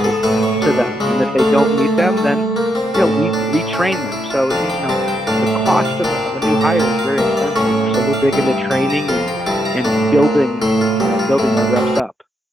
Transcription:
0.04 A4
0.23 A2 E4 B4
0.43 C#5
0.62 B2 D4
1.00 C#3 G#3
1.39 D3 A3 F5
1.58 A#3
1.78 A3
1.98 G3
2.17 A3
2.56 A#3
2.75 C4
2.94 A2 C#4 A5
3.33 D4
3.53 E4
3.73 C#4
3.92 D4
4.12 E4
4.31 F4
4.50 F2 D4 F5
4.70 G5
4.89 G2 C4 A5
5.08 G5
5.27 A2 D4 F5
5.47 E5
5.66 C3 E4 D5
5.85 F5
6.04 A#2 D4 G5
6.42 A2 G4 A5
6.61 A#5
6.80 A#2 F4 G5
6.99 F5
7.18 G2 A#3 E5
7.37 D5
7.56 A2 C#4 C#5
7.94 D4 E5
8.13 F5
8.33 G2 E4 G5
8.71 G4 A5
8.90 A#5
9.09 F2 F4 C6
9.28 G5
9.46 G2 E4 A5
9.65 A#5
9.85 A2 D4
10.23 A#2
10.62 A2 E4 C6
10.81 F4
11.00 G2 G4
11.19 F4
11.38 A2 E4
11.57 D4
11.76 B2 C4
11.96 E4

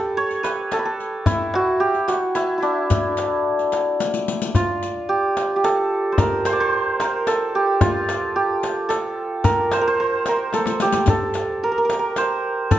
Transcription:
Already playing: G4 A4 B4 C#5
0.17 C#5
0.31 riq, tombak ka
0.43 B4, riq, tombak tek
0.71 A4, riq, tombak tek
0.79 B4
0.85 A4
1.00 riq
1.26 E4, riq, tombak dum
1.54 F#4, tombak tek
1.80 G4
1.94 riq
2.08 F#4, riq, tombak tek
2.35 E4, riq, tombak tek
2.58 E4
2.62 D4, riq
2.90 riq, tombak dum
3.17 riq, tombak tek
3.59 riq
3.72 riq, tombak tek
4.00 riq, tombak tek
4.14 riq
4.28 riq
4.42 riq
4.55 F4, riq, tombak dum
4.83 riq
5.09 G4, tombak ka
5.23 tombak ka
5.37 riq, tombak tek
5.56 G4
5.64 A4, riq, tombak tek
6.12 C5
6.18 A#4, riq, tombak dum
6.45 C5, riq, tombak tek
6.53 D5
6.60 C5
6.72 tombak ka
6.87 tombak ka
7.00 A#4, riq, tombak tek
7.27 A4, riq, tombak tek
7.55 G4
7.81 F4, riq, tombak dum
8.09 riq, tombak tek
8.36 G4, tombak ka
8.50 tombak ka
8.63 riq, tombak tek
8.89 A4, riq, tombak tek
9.44 A#4, riq, tombak dum
9.72 C5, riq, tombak tek
9.81 A#4
9.87 C5
9.99 C5, tombak ka
10.12 tombak ka
10.26 A#4, riq, tombak tek
10.53 A4, riq, tombak tek
10.66 riq, tombak ka
10.80 G4, riq, tombak tek
10.92 riq, tombak ka
11.06 A4, riq, tombak dum
11.34 riq, tombak tek
11.63 A#4, tombak ka
11.72 A#4
11.76 A#4, tombak ka
11.85 A#4
11.90 A#4, riq, tombak tek
11.99 A#4
12.16 C5, riq, tombak tek
12.71 A4, riq, tombak dum

